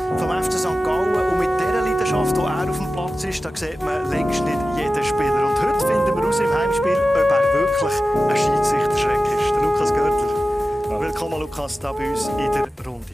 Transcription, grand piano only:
0.00 0.11 F2 soft
0.00 0.12 C3 soft
0.00 0.11 D#3 soft
0.00 0.12 G#3 soft
0.00 0.12 A#3 soft
0.00 0.12 D#4 soft
0.00 0.13 G#4 soft
0.00 0.11 F5 soft
0.11 2.12 D#2 soft
0.11 2.12 D#3 soft
0.11 2.11 F#3 soft
0.11 2.12 C#4 soft
0.11 2.12 F5 medium
1.12 1.59 C#5 soft
1.38 1.80 C5 soft
1.63 1.93 A#4 soft
1.89 2.23 F#4 soft
2.07 4.10 D2 soft
2.07 4.11 D3 soft
2.12 4.12 F#3 soft
2.12 4.14 C4 soft
2.18 4.15 E4 medium
4.12 8.14 C#2 soft
4.12 8.14 C#3 soft
4.12 8.14 F3 soft
4.12 8.14 A#3 soft
4.12 8.14 D#4 medium
5.78 8.14 C3 soft
5.78 8.13 D#3 soft
5.78 8.14 G#3 soft
5.78 8.15 F4 soft
8.14 12.18 B2 soft
8.14 12.18 D#3 soft
8.14 12.18 F#3 soft
8.14 12.19 A3 soft
8.14 12.19 C#4 soft
8.14 9.82 D#4 medium
9.82 12.18 B3 soft
9.82 12.19 D#4 soft
9.82 12.19 F4 soft
12.13 12.65 A#2 soft
12.13 12.65 G#3 soft
12.21 12.65 C#4 soft
12.21 12.65 D#4 soft

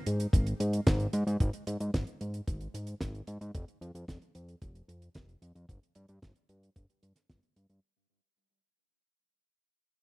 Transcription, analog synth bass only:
0.07 0.27 G#2 medium
0.33 0.54 G#1 medium
0.60 0.81 G#2 medium
0.87 1.07 G#1 loud
1.13 1.24 G#2 loud
1.27 1.37 G#2 medium
1.40 1.51 G#1 loud
1.67 1.77 G#2 medium
1.80 1.91 G#2 medium
1.94 2.04 G#1 medium
2.21 2.41 G#2 medium
2.47 2.68 G#1 medium
2.74 2.95 G#2 medium
3.01 3.22 G#1 loud
3.28 3.38 G#2 medium
3.41 3.51 G#2 medium
3.55 3.65 F1 loud
3.81 3.92 F2 medium
3.95 4.05 F2 medium
4.08 4.18 F1 medium
4.35 4.56 F2 medium
4.62 4.82 F1 medium
4.88 5.09 F2 medium
5.15 5.36 F1 loud
5.42 5.52 F2 medium
5.55 5.66 F2 medium
5.69 5.79 G1 loud
5.96 6.06 G2 medium
6.09 6.19 G2 medium
6.22 6.33 G1 medium
6.49 6.70 G2 medium
6.76 6.86 G1 medium
7.03 7.13 G2 medium
7.30 7.40 G1 medium
7.56 7.67 G2 loud
7.70 7.80 G2 medium

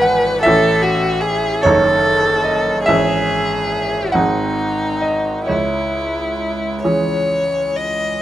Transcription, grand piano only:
0.00 0.40 G#1 medium
0.00 0.40 E3 soft
0.00 0.40 B3 soft
0.00 0.40 B4 soft
0.00 0.43 F#5 medium
0.00 0.45 G#5 loud
0.43 1.62 A1 medium
0.43 1.61 E3 soft
0.43 1.62 C#4 soft
0.43 1.61 A4 soft
0.43 1.64 E5 medium
1.63 2.84 F#1 medium
1.63 2.83 D#3 soft
1.63 2.84 D#4 soft
1.63 2.84 A4 soft
1.63 2.45 C#5 medium
2.44 2.86 D#5 medium
2.86 4.10 G#1 medium
2.86 4.10 E3 soft
2.86 4.10 C#4 soft
2.86 4.10 G#4 soft
2.86 4.13 E5 medium
4.12 5.44 G#1 medium
4.12 5.44 D#3 soft
4.12 5.44 C4 soft
4.12 5.45 G#4 soft
4.12 5.01 F#5 medium
5.01 5.47 D#5 medium
5.46 6.80 C#2 soft
5.46 6.83 C#5 soft
6.84 8.18 E3 soft
6.84 8.19 C#4 soft
6.84 8.18 G#4 soft

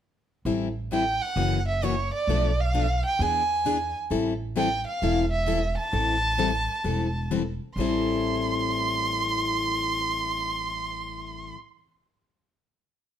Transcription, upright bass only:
0.45 1.18 A1 medium
1.36 2.09 F#1 medium
2.27 3.01 B1 medium
3.19 3.92 E2 medium
4.11 4.83 A1 medium
5.02 5.75 E1 medium
5.93 6.66 A1 medium
6.84 7.57 E1 medium
7.76 11.50 A1 medium

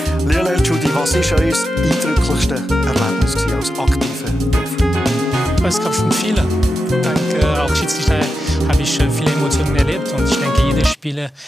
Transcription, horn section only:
4.53 4.64 F3 medium
4.53 4.64 D#4 medium
4.53 4.64 G#4 medium
4.92 5.04 F3 medium
4.92 5.04 D#4 medium
4.92 5.04 G#4 medium
5.32 5.49 F3 medium
5.32 5.49 D#4 medium
5.32 5.49 G#4 medium

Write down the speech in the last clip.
Lionel Judy, was war euer eindrücklichste Erlebnis gewesen als aktiver Referee? Es gab schon viele. Dank äh, auch Schiedsrichter habe ich äh, viele Emotionen erlebt und ich denke, jedes Spiel